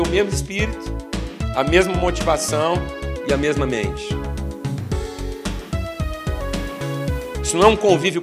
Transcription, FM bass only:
0, 0, Header, 1, 2, 480
1, 0, Start_track
1, 0, Key_signature, 4, "minor"
1, 0, Tempo, 540541
1, 526, Time_signature, 4, 2, 24, 8
1, 7158, End_track
2, 0, Start_track
2, 0, Title_t, "FM bass"
2, 0, Program_c, 0, 39
2, 46, Note_on_c, 0, 37, 99
2, 156, Note_off_c, 0, 37, 0
2, 286, Note_on_c, 0, 49, 104
2, 396, Note_off_c, 0, 49, 0
2, 526, Note_on_c, 0, 33, 112
2, 636, Note_off_c, 0, 33, 0
2, 766, Note_on_c, 0, 33, 105
2, 876, Note_off_c, 0, 33, 0
2, 1006, Note_on_c, 0, 33, 103
2, 1116, Note_off_c, 0, 33, 0
2, 1247, Note_on_c, 0, 45, 97
2, 1356, Note_off_c, 0, 45, 0
2, 1487, Note_on_c, 0, 33, 100
2, 1596, Note_off_c, 0, 33, 0
2, 1726, Note_on_c, 0, 33, 102
2, 1836, Note_off_c, 0, 33, 0
2, 1846, Note_on_c, 0, 33, 92
2, 1956, Note_off_c, 0, 33, 0
2, 1966, Note_on_c, 0, 33, 114
2, 2076, Note_off_c, 0, 33, 0
2, 2206, Note_on_c, 0, 45, 100
2, 2316, Note_off_c, 0, 45, 0
2, 2445, Note_on_c, 0, 37, 115
2, 2555, Note_off_c, 0, 37, 0
2, 2685, Note_on_c, 0, 37, 100
2, 2795, Note_off_c, 0, 37, 0
2, 2926, Note_on_c, 0, 37, 105
2, 3036, Note_off_c, 0, 37, 0
2, 3166, Note_on_c, 0, 49, 110
2, 3276, Note_off_c, 0, 49, 0
2, 3407, Note_on_c, 0, 37, 109
2, 3516, Note_off_c, 0, 37, 0
2, 3646, Note_on_c, 0, 37, 110
2, 3756, Note_off_c, 0, 37, 0
2, 3765, Note_on_c, 0, 37, 105
2, 3875, Note_off_c, 0, 37, 0
2, 3886, Note_on_c, 0, 37, 95
2, 3996, Note_off_c, 0, 37, 0
2, 4125, Note_on_c, 0, 49, 102
2, 4235, Note_off_c, 0, 49, 0
2, 4365, Note_on_c, 0, 30, 114
2, 4476, Note_off_c, 0, 30, 0
2, 4605, Note_on_c, 0, 30, 97
2, 4715, Note_off_c, 0, 30, 0
2, 4844, Note_on_c, 0, 30, 102
2, 4955, Note_off_c, 0, 30, 0
2, 5086, Note_on_c, 0, 42, 96
2, 5196, Note_off_c, 0, 42, 0
2, 5326, Note_on_c, 0, 30, 106
2, 5436, Note_off_c, 0, 30, 0
2, 5566, Note_on_c, 0, 30, 99
2, 5676, Note_off_c, 0, 30, 0
2, 5685, Note_on_c, 0, 30, 98
2, 5795, Note_off_c, 0, 30, 0
2, 5805, Note_on_c, 0, 30, 97
2, 5915, Note_off_c, 0, 30, 0
2, 6045, Note_on_c, 0, 49, 105
2, 6375, Note_off_c, 0, 49, 0
2, 6526, Note_on_c, 0, 37, 97
2, 6636, Note_off_c, 0, 37, 0
2, 6766, Note_on_c, 0, 37, 106
2, 6876, Note_off_c, 0, 37, 0
2, 7005, Note_on_c, 0, 49, 102
2, 7115, Note_off_c, 0, 49, 0
2, 7158, End_track
0, 0, End_of_file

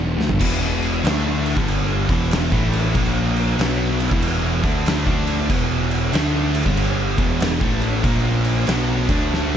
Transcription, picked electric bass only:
0, 0, Header, 1, 2, 480
1, 0, Start_track
1, 0, Key_signature, 1, "minor"
1, 0, Tempo, 636943
1, 303, Time_signature, 4, 2, 24, 8
1, 7209, End_track
2, 0, Start_track
2, 0, Title_t, "Picked electric bass"
2, 0, Program_c, 0, 34
2, 0, Note_on_c, 0, 28, 98
2, 111, Note_off_c, 0, 28, 0
2, 132, Note_on_c, 0, 38, 96
2, 212, Note_off_c, 0, 38, 0
2, 216, Note_on_c, 0, 31, 92
2, 296, Note_off_c, 0, 31, 0
2, 307, Note_on_c, 0, 28, 90
2, 756, Note_off_c, 0, 28, 0
2, 784, Note_on_c, 0, 38, 92
2, 1152, Note_off_c, 0, 38, 0
2, 1182, Note_on_c, 0, 31, 103
2, 1549, Note_off_c, 0, 31, 0
2, 1578, Note_on_c, 0, 28, 93
2, 1879, Note_off_c, 0, 28, 0
2, 1898, Note_on_c, 0, 33, 98
2, 2201, Note_off_c, 0, 33, 0
2, 2224, Note_on_c, 0, 34, 94
2, 2675, Note_off_c, 0, 34, 0
2, 2699, Note_on_c, 0, 35, 99
2, 3069, Note_off_c, 0, 35, 0
2, 3100, Note_on_c, 0, 28, 99
2, 3468, Note_off_c, 0, 28, 0
2, 3494, Note_on_c, 0, 38, 106
2, 3796, Note_off_c, 0, 38, 0
2, 3818, Note_on_c, 0, 38, 95
2, 4120, Note_off_c, 0, 38, 0
2, 4141, Note_on_c, 0, 28, 94
2, 4592, Note_off_c, 0, 28, 0
2, 4621, Note_on_c, 0, 38, 95
2, 4989, Note_off_c, 0, 38, 0
2, 5019, Note_on_c, 0, 31, 100
2, 5386, Note_off_c, 0, 31, 0
2, 5410, Note_on_c, 0, 28, 103
2, 5713, Note_off_c, 0, 28, 0
2, 5738, Note_on_c, 0, 33, 93
2, 6039, Note_off_c, 0, 33, 0
2, 6058, Note_on_c, 0, 34, 95
2, 6509, Note_off_c, 0, 34, 0
2, 6540, Note_on_c, 0, 35, 89
2, 6829, Note_off_c, 0, 35, 0
2, 6850, Note_on_c, 0, 38, 91
2, 7209, Note_off_c, 0, 38, 0
2, 7209, End_track
0, 0, End_of_file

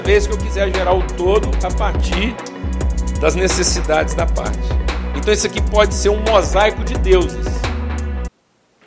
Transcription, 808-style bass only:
0, 0, Header, 1, 2, 480
1, 0, Start_track
1, 0, Tempo, 344828
1, 72, Time_signature, 4, 2, 24, 8
1, 11531, End_track
2, 0, Start_track
2, 0, Title_t, "808-style bass"
2, 0, Program_c, 0, 38
2, 71, Note_on_c, 0, 35, 93
2, 534, Note_off_c, 0, 35, 0
2, 554, Note_on_c, 0, 35, 91
2, 1495, Note_off_c, 0, 35, 0
2, 1749, Note_on_c, 0, 33, 96
2, 2693, Note_off_c, 0, 33, 0
2, 2713, Note_on_c, 0, 35, 99
2, 3175, Note_off_c, 0, 35, 0
2, 3668, Note_on_c, 0, 35, 90
2, 3893, Note_off_c, 0, 35, 0
2, 3911, Note_on_c, 0, 35, 99
2, 4374, Note_off_c, 0, 35, 0
2, 4389, Note_on_c, 0, 35, 94
2, 5057, Note_off_c, 0, 35, 0
2, 5057, Note_on_c, 0, 34, 94
2, 5333, Note_off_c, 0, 34, 0
2, 5589, Note_on_c, 0, 33, 89
2, 6533, Note_off_c, 0, 33, 0
2, 6550, Note_on_c, 0, 35, 98
2, 7494, Note_off_c, 0, 35, 0
2, 7754, Note_on_c, 0, 35, 99
2, 8215, Note_off_c, 0, 35, 0
2, 8233, Note_on_c, 0, 35, 97
2, 9175, Note_off_c, 0, 35, 0
2, 9434, Note_on_c, 0, 33, 94
2, 10376, Note_off_c, 0, 33, 0
2, 10631, Note_on_c, 0, 38, 98
2, 11531, Note_off_c, 0, 38, 0
2, 11531, End_track
0, 0, End_of_file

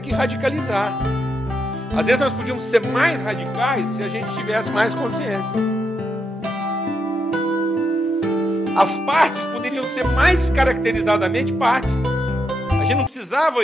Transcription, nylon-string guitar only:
0, 0, Header, 1, 2, 480
1, 0, Start_track
1, 0, Key_signature, 0, "major"
1, 0, Tempo, 909091
1, 530, Time_signature, 2, 2, 24, 8
1, 2458, Tempo, 887574
1, 4378, Tempo, 906344
1, 5818, Tempo, 881057
1, 6985, End_track
2, 0, Start_track
2, 0, Title_t, "Nylon-string guitar"
2, 0, Program_c, 0, 24
2, 0, Note_on_c, 0, 48, 71
2, 52, Note_on_c, 0, 57, 51
2, 283, Note_off_c, 0, 57, 0
2, 289, Note_off_c, 0, 48, 0
2, 295, Note_on_c, 0, 48, 54
2, 522, Note_off_c, 0, 48, 0
2, 528, Note_on_c, 0, 48, 66
2, 773, Note_on_c, 0, 55, 52
2, 1006, Note_off_c, 0, 55, 0
2, 1014, Note_on_c, 0, 57, 53
2, 1248, Note_off_c, 0, 57, 0
2, 1254, Note_off_c, 0, 48, 0
2, 1261, Note_on_c, 0, 48, 41
2, 1492, Note_off_c, 0, 48, 0
2, 1498, Note_on_c, 0, 48, 63
2, 1742, Note_on_c, 0, 55, 51
2, 1976, Note_off_c, 0, 55, 0
2, 1979, Note_on_c, 0, 57, 54
2, 2213, Note_off_c, 0, 57, 0
2, 2219, Note_on_c, 0, 55, 53
2, 2438, Note_off_c, 0, 48, 0
2, 2449, Note_off_c, 0, 55, 0
2, 2458, Note_on_c, 0, 48, 71
2, 2695, Note_on_c, 0, 55, 60
2, 2931, Note_off_c, 0, 55, 0
2, 2936, Note_on_c, 0, 57, 59
2, 3171, Note_off_c, 0, 57, 0
2, 3177, Note_on_c, 0, 55, 61
2, 3397, Note_off_c, 0, 48, 0
2, 3408, Note_off_c, 0, 55, 0
2, 3414, Note_on_c, 0, 55, 71
2, 3655, Note_on_c, 0, 62, 63
2, 3888, Note_off_c, 0, 62, 0
2, 3892, Note_off_c, 0, 55, 0
2, 3899, Note_on_c, 0, 55, 58
2, 4131, Note_off_c, 0, 55, 0
2, 4141, Note_on_c, 0, 62, 59
2, 4373, Note_off_c, 0, 62, 0
2, 4387, Note_on_c, 0, 55, 81
2, 4621, Note_on_c, 0, 62, 61
2, 4852, Note_off_c, 0, 62, 0
2, 4857, Note_off_c, 0, 55, 0
2, 4864, Note_on_c, 0, 55, 54
2, 5095, Note_off_c, 0, 55, 0
2, 5109, Note_on_c, 0, 62, 55
2, 5338, Note_off_c, 0, 62, 0
2, 5351, Note_on_c, 0, 48, 65
2, 5596, Note_on_c, 0, 55, 53
2, 5819, Note_off_c, 0, 55, 0
2, 5829, Note_on_c, 0, 64, 53
2, 6059, Note_off_c, 0, 64, 0
2, 6073, Note_on_c, 0, 55, 60
2, 6286, Note_off_c, 0, 48, 0
2, 6302, Note_off_c, 0, 55, 0
2, 6314, Note_on_c, 0, 48, 77
2, 6556, Note_on_c, 0, 55, 59
2, 6780, Note_off_c, 0, 55, 0
2, 6794, Note_on_c, 0, 64, 61
2, 6985, Note_off_c, 0, 48, 0
2, 6985, Note_off_c, 0, 64, 0
2, 6985, End_track
0, 0, End_of_file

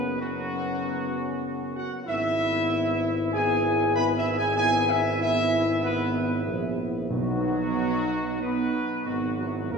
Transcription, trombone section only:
0, 0, Header, 1, 2, 480
1, 0, Start_track
1, 0, Key_signature, 5, "major"
1, 0, Tempo, 623053
1, 1606, Time_signature, 4, 2, 24, 8
1, 4491, Tempo, 637620
1, 5931, Tempo, 657174
1, 7413, End_track
2, 0, Start_track
2, 0, Title_t, "Trombone section"
2, 0, Program_c, 0, 61
2, 0, Note_on_c, 0, 59, 81
2, 130, Note_off_c, 0, 59, 0
2, 162, Note_on_c, 0, 54, 85
2, 1355, Note_on_c, 0, 66, 89
2, 1362, Note_off_c, 0, 54, 0
2, 1583, Note_off_c, 0, 66, 0
2, 1590, Note_on_c, 0, 64, 102
2, 2557, Note_off_c, 0, 64, 0
2, 2567, Note_on_c, 0, 68, 108
2, 3014, Note_off_c, 0, 68, 0
2, 3050, Note_on_c, 0, 71, 107
2, 3195, Note_off_c, 0, 71, 0
2, 3201, Note_on_c, 0, 64, 86
2, 3350, Note_off_c, 0, 64, 0
2, 3356, Note_on_c, 0, 68, 97
2, 3494, Note_off_c, 0, 68, 0
2, 3503, Note_on_c, 0, 68, 99
2, 3736, Note_off_c, 0, 68, 0
2, 3753, Note_on_c, 0, 64, 94
2, 3978, Note_off_c, 0, 64, 0
2, 3988, Note_on_c, 0, 64, 97
2, 4451, Note_off_c, 0, 64, 0
2, 4487, Note_on_c, 0, 59, 93
2, 4938, Note_off_c, 0, 59, 0
2, 5450, Note_on_c, 0, 54, 111
2, 6388, Note_off_c, 0, 54, 0
2, 6428, Note_on_c, 0, 59, 87
2, 6869, Note_off_c, 0, 59, 0
2, 6901, Note_on_c, 0, 54, 72
2, 7006, Note_off_c, 0, 54, 0
2, 7135, Note_on_c, 0, 54, 68
2, 7355, Note_off_c, 0, 54, 0
2, 7370, Note_on_c, 0, 58, 87
2, 7413, Note_off_c, 0, 58, 0
2, 7413, End_track
0, 0, End_of_file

